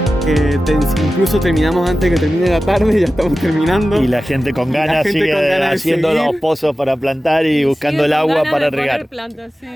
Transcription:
0.00 2.72 F3 medium
0.00 2.72 G#3 medium
0.00 2.72 C4 medium
0.06 0.20 F1 loud
0.06 0.33 C4 medium
0.06 0.33 F4 medium
0.06 0.33 A#4 loud
0.06 kick loud
0.06 closed hi-hat medium
0.21 0.35 F1 loud
0.21 closed hi-hat medium
0.36 0.64 F2 loud
0.36 0.47 C4 medium
0.36 0.47 F4 medium
0.36 0.47 G#4 medium
0.36 kick loud
0.36 closed hi-hat medium
0.51 closed hi-hat soft
0.66 0.80 F1 medium
0.66 closed hi-hat medium
0.81 0.95 F1 medium
0.81 1.23 C4 medium
0.81 1.23 F4 medium
0.81 1.23 G#4 medium
0.81 closed hi-hat medium
0.96 1.10 F2 medium
0.96 snare loud
0.96 closed hi-hat medium
1.12 closed hi-hat soft
1.26 1.40 F1 medium
1.26 1.68 C4 medium
1.26 1.68 F4 medium
1.26 1.68 G#4 medium
1.26 closed hi-hat medium
1.41 1.55 F1 medium
1.41 closed hi-hat medium
1.56 1.70 F2 medium
1.56 kick loud
1.56 closed hi-hat medium
1.71 1.82 C4 medium
1.71 1.82 F4 medium
1.71 1.82 A#4 loud
1.71 closed hi-hat soft
1.86 2.00 F1 medium
1.86 closed hi-hat medium
2.01 2.15 F1 loud
2.01 2.12 C4 medium
2.01 2.12 F4 medium
2.01 2.12 G#4 medium
2.01 snare soft
2.01 closed hi-hat medium
2.16 2.30 F2 loud
2.16 snare loud
2.16 closed hi-hat medium
2.46 2.60 F1 medium
2.46 2.73 C4 medium
2.46 2.73 F4 medium
2.46 2.73 A#4 loud
2.46 kick loud
2.46 closed hi-hat medium
2.61 2.75 F1 medium
2.61 closed hi-hat medium
2.76 3.04 F2 loud
2.76 7.52 D#3 medium
2.76 7.52 G3 medium
2.76 7.52 A#3 medium
2.76 kick loud
2.76 closed hi-hat medium
2.92 closed hi-hat soft
3.06 3.20 F1 loud
3.06 kick medium
3.06 closed hi-hat medium
3.21 3.35 F1 medium
3.21 closed hi-hat medium
3.36 3.50 F2 medium
3.36 snare loud
3.36 closed hi-hat medium
3.51 closed hi-hat soft
3.66 3.80 F1 medium
3.66 closed hi-hat medium
3.81 3.95 F1 medium
3.81 closed hi-hat soft
3.96 4.10 F2 medium
3.96 kick loud
3.96 closed hi-hat medium
4.11 closed hi-hat soft
4.26 4.40 F1 medium
4.26 closed hi-hat medium
4.41 4.55 F1 loud
4.41 closed hi-hat soft
4.56 4.70 F2 loud
4.56 snare loud
4.56 closed hi-hat medium
4.86 5.00 F1 medium
4.86 kick loud
4.86 closed hi-hat medium
5.01 5.15 F1 medium
5.01 closed hi-hat soft
5.16 5.44 F2 medium
5.16 kick loud
5.16 closed hi-hat medium
5.31 closed hi-hat soft
5.46 5.60 F1 medium
5.46 closed hi-hat medium
5.61 5.75 F1 medium
5.61 closed hi-hat soft
5.76 5.90 F2 medium
5.76 snare loud
5.76 closed hi-hat medium
5.91 closed hi-hat soft
6.06 6.20 F1 medium
6.06 closed hi-hat medium
6.21 6.35 F1 medium
6.21 closed hi-hat soft
6.36 6.50 F2 medium
6.36 kick loud
6.36 closed hi-hat medium
6.51 closed hi-hat soft
6.66 6.80 F1 medium
6.66 closed hi-hat medium
6.81 6.95 F1 medium
6.81 snare soft
6.81 closed hi-hat soft
6.96 7.24 F2 medium
6.96 snare loud
6.96 closed hi-hat medium
7.26 7.40 F1 loud
7.26 kick loud
7.26 closed hi-hat medium
7.41 7.55 F1 medium
7.41 closed hi-hat soft

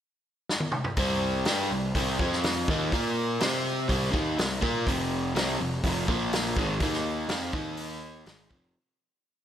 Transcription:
0.49 snare medium
0.60 high tom medium
0.72 mid tom medium
0.84 floor tom medium
0.96 1.42 C2 medium
0.96 1.46 C3 medium
0.96 1.46 G3 medium
0.96 1.46 C4 loud
0.96 kick loud
0.96 open hi-hat medium
1.45 1.69 G2 medium
1.45 1.70 G3 medium
1.45 1.70 D4 medium
1.45 1.71 G4 loud
1.45 snare loud
1.45 open hi-hat medium
1.71 1.93 C2 medium
1.71 1.91 C3 medium
1.71 1.91 G3 medium
1.95 2.18 C2 medium
1.95 2.19 C3 medium
1.95 2.19 G3 medium
1.95 2.19 C4 loud
1.95 kick medium
1.95 open hi-hat medium
2.19 2.65 F2 medium
2.19 2.67 F3 medium
2.19 2.68 C4 medium
2.19 2.68 F4 medium
2.19 kick loud
2.32 snare soft
2.44 snare loud
2.44 open hi-hat medium
2.68 2.90 D#2 medium
2.68 2.92 D#3 medium
2.68 2.92 A#3 loud
2.68 2.93 D#4 medium
2.68 kick loud
2.92 3.37 A#2 medium
2.92 3.40 A#3 medium
2.92 3.41 F4 medium
2.92 3.41 A#4 medium
2.92 kick medium
2.92 open hi-hat soft
3.40 3.86 C3 medium
3.40 3.88 C4 medium
3.40 3.89 G4 medium
3.40 3.89 C5 medium
3.40 snare loud
3.40 open hi-hat medium
3.88 4.12 C2 medium
3.88 4.11 C3 medium
3.88 4.12 G3 medium
3.88 4.13 C4 loud
3.88 kick medium
3.88 open hi-hat soft
4.11 4.36 D#2 medium
4.11 4.36 D#3 medium
4.11 4.37 A#3 medium
4.11 4.37 D#4 medium
4.11 kick medium
4.38 4.61 C2 medium
4.38 4.57 C3 medium
4.38 4.58 G3 medium
4.38 snare loud
4.38 open hi-hat soft
4.61 4.85 A#2 loud
4.61 4.85 A#3 medium
4.61 4.86 F4 medium
4.61 4.86 A#4 loud
4.61 kick medium
4.86 5.32 F1 medium
4.86 5.34 F2 medium
4.86 5.34 C3 loud
4.86 5.35 F3 medium
4.86 kick loud
4.86 open hi-hat medium
5.34 5.57 C2 medium
5.34 5.58 C3 medium
5.34 5.58 G3 medium
5.34 5.59 C4 medium
5.34 snare loud
5.34 open hi-hat medium
5.58 5.81 F1 medium
5.58 5.80 F2 medium
5.58 5.80 C3 medium
5.84 6.06 F1 medium
5.84 6.08 F2 medium
5.84 6.07 C3 medium
5.84 6.07 F3 medium
5.84 kick loud
5.84 open hi-hat medium
6.07 6.53 A#1 medium
6.07 6.55 A#2 medium
6.07 6.56 F3 medium
6.07 6.56 A#3 medium
6.07 kick loud
6.33 snare loud
6.33 open hi-hat medium
6.56 6.79 G#1 medium
6.56 6.80 G#2 medium
6.56 6.81 D#3 medium
6.56 6.81 G#3 medium
6.56 kick loud
6.80 7.26 D#2 medium
6.80 7.29 D#3 medium
6.80 7.29 A#3 medium
6.80 7.30 D#4 medium
6.80 kick loud
6.80 open hi-hat medium
6.93 snare soft
7.29 7.52 F2 medium
7.29 7.53 F3 medium
7.29 7.54 C4 loud
7.29 7.54 F4 medium
7.29 snare loud
7.29 open hi-hat medium
7.53 8.23 D#2 medium
7.53 8.26 D#3 medium
7.53 8.26 A#3 loud
7.53 8.27 D#4 loud
7.53 kick loud
7.77 open hi-hat medium
8.26 8.49 G#1 medium
8.26 8.49 G#2 medium
8.26 8.49 D#3 medium
8.26 8.50 G#3 medium
8.26 snare loud
8.26 open hi-hat soft
8.49 8.74 F1 medium
8.49 8.74 F2 medium
8.49 8.74 C3 medium
8.49 8.75 F3 medium
8.49 kick medium

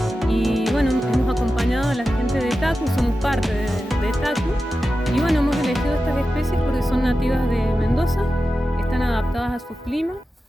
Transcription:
0.00 0.18 E3 medium
0.00 0.18 A3 medium
0.00 0.18 C#4 medium
0.00 0.18 E4 medium
0.00 0.23 F#4 medium
0.10 closed hi-hat medium
0.21 0.31 B1 loud
0.21 2.02 F#3 medium
0.21 2.02 B3 medium
0.21 2.02 E4 medium
0.21 0.67 E4 loud
0.21 2.02 F#4 medium
0.21 kick loud
0.21 closed hi-hat medium
0.45 0.54 B1 loud
0.45 closed hi-hat medium
0.56 closed hi-hat medium
0.67 0.78 G#4 loud
0.67 kick loud
0.67 snare loud
0.67 clap loud
0.67 closed hi-hat medium
0.79 0.89 B1 loud
0.90 1.79 F#4 loud
0.90 closed hi-hat medium
1.02 1.12 B2 loud
1.02 closed hi-hat medium
1.14 1.23 B1 loud
1.14 kick loud
1.14 closed hi-hat medium
1.37 1.47 B1 loud
1.37 closed hi-hat medium
1.48 1.58 B1 loud
1.48 closed hi-hat medium
1.60 1.69 B1 loud
1.60 kick loud
1.60 snare loud
1.60 clap loud
1.60 closed hi-hat medium
1.83 1.93 B2 loud
1.83 open hi-hat medium
1.94 closed hi-hat medium
2.06 2.16 F#1 loud
2.06 3.87 A3 medium
2.06 3.87 C#4 medium
2.06 3.87 F#4 medium
2.06 3.87 A4 medium
2.06 kick loud
2.06 closed hi-hat medium
2.29 2.39 F#1 loud
2.29 closed hi-hat medium
2.41 closed hi-hat medium
2.52 kick loud
2.52 snare loud
2.52 clap loud
2.52 closed hi-hat medium
2.64 2.74 F#1 loud
2.75 closed hi-hat medium
2.87 2.96 F#2 loud
2.87 closed hi-hat medium
2.98 3.08 F#1 loud
2.98 kick loud
2.98 closed hi-hat medium
3.21 3.31 F#1 loud
3.21 closed hi-hat medium
3.33 3.43 F#1 loud
3.33 closed hi-hat medium
3.44 3.54 F#1 loud
3.44 kick loud
3.44 snare loud
3.44 clap loud
3.44 closed hi-hat medium
3.67 3.77 F#2 loud
3.67 open hi-hat medium
3.79 closed hi-hat medium
3.91 4.00 E1 loud
3.91 4.81 B3 medium
3.91 4.81 E4 medium
3.91 4.81 G#4 medium
3.91 4.81 B4 medium
3.91 kick loud
3.91 closed hi-hat medium
4.14 4.24 E1 loud
4.14 closed hi-hat medium
4.25 closed hi-hat medium
4.37 kick loud
4.37 snare loud
4.37 clap loud
4.37 closed hi-hat medium
4.48 4.58 E1 loud
4.60 closed hi-hat medium
4.71 4.81 E2 loud
4.71 closed hi-hat medium
4.83 4.93 B1 loud
4.83 5.73 B3 medium
4.83 5.73 D#4 medium
4.83 5.73 F#4 medium
4.83 5.73 B4 medium
4.83 kick loud
4.83 snare medium
4.83 closed hi-hat medium
5.06 5.16 B1 loud
5.06 snare medium
5.06 closed hi-hat medium
5.18 5.27 B1 loud
5.18 snare medium
5.18 closed hi-hat medium
5.29 5.39 B1 loud
5.29 kick loud
5.29 snare loud
5.29 closed hi-hat medium
5.52 5.62 B2 loud
5.52 snare loud
5.52 open hi-hat medium
5.64 snare loud
5.64 closed hi-hat medium
5.75 9.32 E1 loud
5.75 9.32 B3 medium
5.75 9.32 E4 medium
5.75 9.32 G#4 medium
5.75 9.32 B4 loud
5.75 kick loud
5.75 snare loud

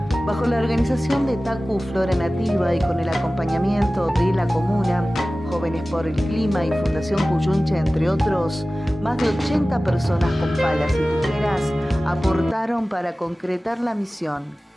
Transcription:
0.00 0.12 C#3 medium
0.00 0.12 C#4 medium
0.00 0.13 F4 medium
0.00 0.13 G#4 medium
0.00 0.11 F5 medium
0.00 0.13 G#5 medium
0.10 1.08 D#2 medium
0.10 1.11 D#3 medium
0.10 1.08 D#3 soft
0.10 1.10 G3 soft
0.10 2.11 A#3 soft
0.10 1.11 D#4 medium
0.10 1.09 G4 soft
0.10 1.11 G4 medium
0.10 1.10 A#4 soft
0.10 1.13 G5 medium
0.10 kick medium
0.10 closed hi-hat medium
0.14 1.43 A#5 medium
0.44 closed hi-hat soft
0.78 kick medium
0.78 closed hi-hat soft
1.10 2.09 C2 medium
1.10 2.09 C3 medium
1.10 2.13 E3 soft
1.10 2.09 C4 medium
1.10 4.13 C4 soft
1.10 2.12 G4 medium
1.10 2.13 A#4 soft
1.10 2.13 E5 medium
1.10 cross-stick medium
1.10 clap medium
1.10 closed hi-hat medium
1.45 closed hi-hat soft
1.80 closed hi-hat soft
2.10 3.10 F1 medium
2.10 4.10 C4 medium
2.10 4.11 F4 medium
2.10 4.11 G#4 medium
2.10 kick medium
2.10 closed hi-hat medium
2.14 5.14 F3 medium
2.14 4.14 G#3 soft
2.14 4.14 G#4 soft
2.14 4.12 F5 medium
2.46 2.65 D#5 medium
2.46 closed hi-hat soft
2.65 2.82 C#5 medium
2.80 3.13 F5 medium
2.80 kick medium
2.80 closed hi-hat soft
3.13 4.12 C2 medium
3.13 3.49 F5 medium
3.13 cross-stick medium
3.13 clap medium
3.13 closed hi-hat medium
3.48 3.83 G5 medium
3.48 closed hi-hat soft
3.81 4.09 G#5 medium
3.81 kick medium
3.81 closed hi-hat soft
4.08 4.15 A5 medium
4.15 5.13 A#1 medium
4.15 5.13 A#2 medium
4.15 5.16 A#3 soft
4.15 4.22 C4 soft
4.15 6.15 C#4 soft
4.15 5.15 F4 soft
4.15 5.16 A#4 medium
4.15 5.17 A#4 soft
4.15 5.18 F5 medium
4.15 4.47 A#5 medium
4.15 kick medium
4.15 closed hi-hat medium
4.22 5.14 C#4 medium
4.49 4.81 G#5 medium
4.49 closed hi-hat soft
4.84 5.18 G5 medium
4.84 closed hi-hat soft
5.15 6.13 D#2 medium
5.15 6.13 D#3 soft
5.15 8.18 D#3 medium
5.15 6.17 C#4 soft
5.15 6.17 F4 soft
5.15 6.16 G#4 soft
5.15 6.17 D#5 medium
5.15 5.89 A#5 medium
5.15 clap medium
5.15 closed hi-hat medium
5.19 7.18 G#3 soft
5.19 6.18 F4 medium
5.19 cross-stick medium
5.52 closed hi-hat soft
5.86 closed hi-hat soft
6.15 7.15 D#2 medium
6.15 7.14 D#3 medium
6.15 7.18 C4 medium
6.15 7.17 D#4 medium
6.15 7.19 G#4 medium
6.15 7.19 D#5 medium
6.15 kick medium
6.15 closed hi-hat medium
6.20 7.20 C4 soft
6.20 7.19 G#4 medium
6.51 6.70 C5 medium
6.51 closed hi-hat soft
6.71 7.17 D#5 medium
6.86 kick medium
6.86 closed hi-hat soft
7.17 8.15 D#2 medium
7.17 8.16 D#3 soft
7.17 8.19 A#3 medium
7.17 8.19 C#4 soft
7.17 8.19 D#4 soft
7.17 8.20 G4 soft
7.17 8.19 G4 medium
7.17 8.21 C#5 medium
7.17 cross-stick medium
7.17 clap medium
7.17 closed hi-hat medium
7.23 7.84 G5 medium
7.53 closed hi-hat soft
7.86 kick medium
7.86 closed hi-hat soft
8.18 9.17 G#1 medium
8.18 9.17 G#2 medium
8.18 10.20 D#3 soft
8.18 10.20 G#3 soft
8.18 8.26 B3 soft
8.18 10.20 C4 soft
8.18 10.18 D#4 soft
8.18 10.20 G#4 medium
8.18 10.19 G#4 soft
8.18 9.85 G#5 medium
8.18 kick medium
8.18 closed hi-hat medium
8.24 10.20 C4 medium
8.24 10.20 D#5 medium
8.53 closed hi-hat soft
8.87 kick medium
8.87 closed hi-hat soft
9.20 10.18 D#2 medium
9.20 snare soft
9.20 clap loud
9.39 snare soft
9.55 9.86 G#5 medium
9.55 high tom medium
9.88 10.21 F5 medium
9.88 mid tom medium
10.04 floor tom medium
10.20 11.19 D#2 medium
10.20 11.20 D#3 medium
10.20 12.19 C#4 medium
10.20 12.22 F4 soft
10.20 12.21 F4 medium
10.20 12.21 G#4 medium
10.20 12.22 D#5 soft
10.20 12.22 G#5 medium
10.20 kick medium
10.20 crash medium
10.26 10.31 D5 medium
10.32 12.25 D#5 medium
10.55 10.89 C5 medium
10.55 closed hi-hat soft
10.89 11.25 A#4 medium
10.89 kick medium
10.89 closed hi-hat medium
11.22 11.54 C#2 medium
11.22 12.21 C#4 medium
11.22 12.21 F4 medium
11.22 11.91 G#4 medium
11.22 cross-stick loud
11.22 closed hi-hat medium
11.57 11.88 D2 medium
11.57 closed hi-hat soft
11.90 12.21 D#2 medium
11.90 kick medium
11.90 closed hi-hat medium
12.22 12.51 E2 medium
12.22 12.51 E3 medium
12.22 12.51 C4 medium
12.22 12.51 E4 soft
12.22 12.51 E4 medium
12.22 12.51 A#4 medium
12.22 12.51 A#4 soft
12.22 12.51 E5 soft
12.22 12.51 C6 medium
12.22 kick medium
12.22 closed hi-hat medium
12.26 12.51 G3 medium
12.26 12.51 A#3 medium
12.26 12.51 C#5 medium

